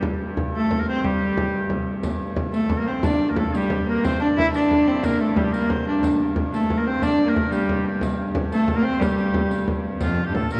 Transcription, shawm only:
0.54 A4
0.80 A#4
0.88 C5
1.05 G4
2.54 A4
2.79 A#4
2.87 C5
3.04 D5
3.30 A#4
3.38 A4
3.56 G4
3.89 A#4
4.04 C5
4.22 D5
4.39 E5
4.55 D5
5.05 A#4
5.21 A4
5.37 G4
5.53 A#4
5.70 C5
5.87 D5
6.54 A4
6.78 A#4
6.87 C5
7.04 D5
7.29 A#4
7.53 G4
7.87 G4
8.52 A4
8.77 A#4
8.84 C5
9.01 G4
10.02 F4
10.26 G4
10.35 A4
10.52 A#4

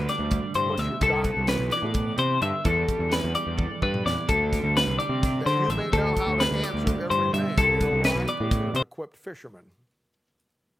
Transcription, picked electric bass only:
0.19 D2
0.55 G2
0.78 D2
1.01 C2
1.37 C2
1.59 B1
1.83 A2
2.18 C3
2.42 G2
2.65 E2
2.99 E2
3.24 E2
3.47 E2
3.82 G2
4.06 E2
4.29 D2
4.64 D2
4.87 C2
5.09 C3
5.46 D3
5.68 A1
5.93 D2
6.27 D2
6.51 D2
6.74 D2
7.11 G2
7.34 G2
7.57 C2
7.92 C2
8.15 B1
8.40 A2
8.74 C3

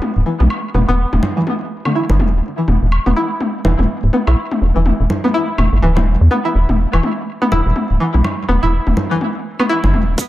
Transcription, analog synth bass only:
0.16 D1
0.40 B1
0.74 E1
0.89 E1
1.13 E1
2.10 G1
2.20 E1
2.34 D1
2.68 E1
2.82 E1
3.06 E1
3.65 E1
3.79 E1
4.03 D1
4.27 B1
4.62 E1
4.76 E1
5.00 E1
5.58 E1
5.72 G1
5.83 D1
6.07 E1
6.21 E2
6.55 E1
6.69 E1
6.93 E1
7.52 E1
7.66 E1
7.90 D1
8.14 B1
8.49 E1
8.63 E1
8.87 E1
9.84 G1
9.94 E1
10.08 D1

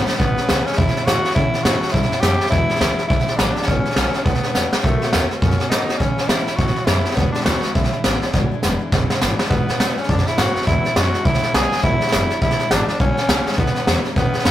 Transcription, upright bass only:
0.08 muted upright bass stroke
0.20 A1
0.38 muted upright bass stroke
0.50 C#2
0.67 muted upright bass stroke
0.78 E2
0.95 muted upright bass stroke
1.07 A2
1.24 muted upright bass stroke
1.36 C#3
1.53 muted upright bass stroke
1.65 A2
1.82 muted upright bass stroke
1.94 G2
2.11 muted upright bass stroke
2.22 F#2
2.52 E2
2.70 muted upright bass stroke
2.80 C#2
2.98 muted upright bass stroke
3.10 B1
3.27 muted upright bass stroke
3.39 A1
3.57 muted upright bass stroke
3.68 G#1
3.86 muted upright bass stroke
3.97 B1
4.26 D2
4.43 muted upright bass stroke
4.56 E2
4.74 muted upright bass stroke
4.84 B1
5.14 D#2
5.43 F#2
5.60 muted upright bass stroke
5.72 G#2
5.89 muted upright bass stroke
6.00 A2
6.19 muted upright bass stroke
6.30 B2
6.49 muted upright bass stroke
6.59 A2
6.76 muted upright bass stroke
6.87 F#2
7.06 muted upright bass stroke
7.17 E2
7.35 muted upright bass stroke
7.47 D2
7.64 muted upright bass stroke
7.75 B1
8.05 A1
8.23 muted upright bass stroke
8.34 G#1
8.52 muted upright bass stroke
8.64 E1
8.92 F#1
9.10 muted upright bass stroke
9.22 G#1
9.40 muted upright bass stroke
9.51 G#2
9.69 muted upright bass stroke
9.80 E2
9.98 muted upright bass stroke
10.09 F#2
10.27 muted upright bass stroke
10.38 G#2
10.56 muted upright bass stroke
10.67 E2
10.85 muted upright bass stroke
10.96 F#2
11.13 muted upright bass stroke
11.26 D2
11.43 muted upright bass stroke
11.54 B1
11.73 muted upright bass stroke
11.84 G#1
12.02 muted upright bass stroke
12.13 F#1
12.31 muted upright bass stroke
12.42 E1
12.59 muted upright bass stroke
12.71 G#1
12.88 muted upright bass stroke
13.00 B1
13.18 muted upright bass stroke
13.29 C#2
13.46 muted upright bass stroke
13.58 D2
13.88 E2
14.05 muted upright bass stroke
14.16 A2
14.34 muted upright bass stroke
14.46 F#2

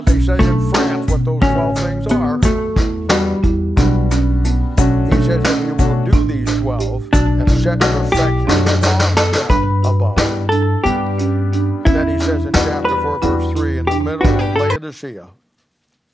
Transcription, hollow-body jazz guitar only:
0.39 A3
1.42 C#4
2.11 B3
2.45 A3
3.12 G3
5.12 A3
7.13 D4
8.12 G4
9.17 A4
9.50 B4
10.49 A4
10.84 G4
11.85 E4
12.85 B4
13.87 G4
14.21 F#4
14.39 G4
14.56 A4
14.70 B4

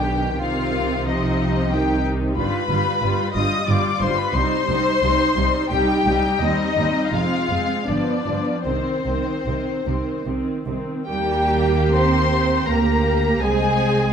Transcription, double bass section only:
Already playing: B1
0.40 C2
2.36 G1
2.69 G1
3.02 G1
3.35 G1
3.68 G1
4.01 G1
4.35 C2
4.69 C2
5.02 C2
5.37 C2
5.71 C2
6.05 C2
6.40 D#2
6.76 D#2
7.13 F1
7.50 F1
7.88 G1
8.26 G1
8.66 C2
9.06 C2
9.46 C2
9.86 C2
10.26 C2
10.67 C2
11.07 D#2
12.68 D2
13.43 C2

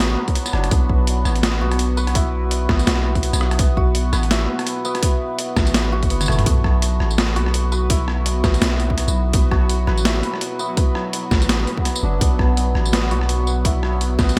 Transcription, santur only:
Already playing: F#3 E4 F#4 B4
0.00 B3
0.53 D4
0.72 B3
1.43 B3
1.61 F#4
1.97 B4
2.15 E4
2.69 B3
2.87 B3
3.59 B3
3.77 F#4
4.13 B4
4.31 E4
4.85 B3
5.03 B3
5.75 B3
5.92 F#4
6.11 B3
6.28 A3
6.47 B3
7.18 B3
7.36 F#4
7.72 B4
7.90 E4
8.44 B3
8.62 B3
9.34 B3
9.51 F#4
9.87 B4
10.05 E4
10.59 B3
10.77 B3
11.49 B3
12.03 D4
12.21 B3
12.93 B3
13.11 F#4
13.47 B3
13.65 E4
14.19 B3

